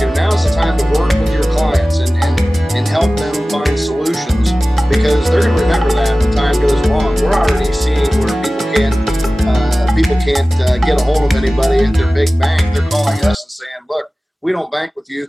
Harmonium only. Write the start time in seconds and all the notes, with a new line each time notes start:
Already playing: F#3 B3 D4 E4 A4
1.74 E3
2.89 G#4
4.30 F#3
5.00 A4
7.05 C#4
7.57 E4